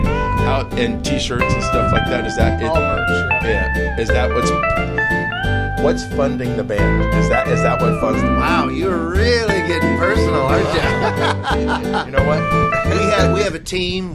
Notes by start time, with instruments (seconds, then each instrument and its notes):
0.04 upright bass G1, steel-string acoustic guitar D3 G3 B3 D4 G4, pedal steel guitar B4
0.37 steel-string acoustic guitar D3 G3 B3 D4 G4
0.71 upright bass D2, steel-string acoustic guitar D3 G3 B3 D4 G4
1.04 steel-string acoustic guitar D3 G3 B3 D4 G4
1.39 upright bass C2, steel-string acoustic guitar C3 G3 C4 E4 G4, pedal steel guitar C5
1.62 pedal steel guitar E5
1.72 upright bass C2, steel-string acoustic guitar C3 G3 C4 E4 G4
1.96 pedal steel guitar G5
2.06 upright bass D2, steel-string acoustic guitar C3 G3 C4 E4 G4, pedal steel guitar G5
2.40 upright bass E2, steel-string acoustic guitar C3 G3 C4 E4 G4
2.74 upright bass F2, steel-string acoustic guitar F3 C4 D4 A4, pedal steel guitar E5
2.97 pedal steel guitar F5
3.07 steel-string acoustic guitar F3 C4 D4 A4
3.31 pedal steel guitar A5
3.41 upright bass C2, steel-string acoustic guitar F3 C4 D4 A4, pedal steel guitar A5
3.74 steel-string acoustic guitar F3 C4 D4 A4
3.95 pedal steel guitar G5
4.08 upright bass D2, steel-string acoustic guitar D3 F3 C4 D4 A4, pedal steel guitar C5
4.30 pedal steel guitar D5
4.42 upright bass C2, steel-string acoustic guitar D3 F3 C4 D4 A4
4.63 pedal steel guitar E5
4.76 upright bass B1, steel-string acoustic guitar D3 F3 C4 D4 A4, pedal steel guitar F5
4.98 pedal steel guitar A5
5.10 upright bass A1, steel-string acoustic guitar D3 F3 C4 D4 A4
5.32 pedal steel guitar G5
5.43 upright bass G1, steel-string acoustic guitar D3 G3 B3 D4 G4
5.77 steel-string acoustic guitar D3 G3 B3 D4 G4
6.10 upright bass C2, steel-string acoustic guitar D3 G3 B3 D4 G4
6.44 upright bass B1, steel-string acoustic guitar D3 G3 B3 D4 G4
6.78 upright bass A1, steel-string acoustic guitar E3 G3 C4 E4 A4, pedal steel guitar B4
7.00 pedal steel guitar C5
7.12 steel-string acoustic guitar E3 G3 C4 E4 A4
7.33 pedal steel guitar E5
7.45 upright bass E1, steel-string acoustic guitar E3 G3 C4 E4 A4
7.79 steel-string acoustic guitar E3 G3 C4 E4 A4
8.01 upright piano B3 C4 E4 G4
8.13 upright bass C2, steel-string acoustic guitar C3 G3 B3 E4 G4, pedal steel guitar D5
8.47 upright bass C2, steel-string acoustic guitar C3 G3 B3 E4 G4, upright piano B3 C4 E4 G4
8.81 upright bass D2, steel-string acoustic guitar C3 G3 B3 E4 G4
9.15 upright bass E2, steel-string acoustic guitar C3 G3 B3 E4 G4
9.48 upright bass F2, steel-string acoustic guitar F3 A3 C4 E4 A4, pedal steel guitar A4
9.70 pedal steel guitar B4
9.81 steel-string acoustic guitar F3 A3 C4 E4 A4, upright piano A3 C4 E4 F4
10.03 pedal steel guitar C5
10.14 upright bass E2, steel-string acoustic guitar F3 A3 C4 E4 A4, pedal steel guitar C5
10.48 upright bass F2, steel-string acoustic guitar F3 A3 C4 E4 A4
10.82 upright bass G2, steel-string acoustic guitar D3 G3 B3 D4 G4, pedal steel guitar B4
11.16 steel-string acoustic guitar D3 G3 B3 D4 G4
11.50 upright bass D2, steel-string acoustic guitar D3 G3 B3 D4 G4
11.83 steel-string acoustic guitar D3 G3 B3 D4 G4
12.17 upright bass A2, steel-string acoustic guitar E3 G3 C4 E4 A4, pedal steel guitar C5
12.38 pedal steel guitar D5
12.51 steel-string acoustic guitar E3 G3 C4 E4 A4
12.72 pedal steel guitar E5
12.84 upright bass F2, steel-string acoustic guitar E3 G3 C4 E4 A4
13.18 upright bass E2, steel-string acoustic guitar E3 G3 C4 E4 A4, upright piano A3 C4 E4 G4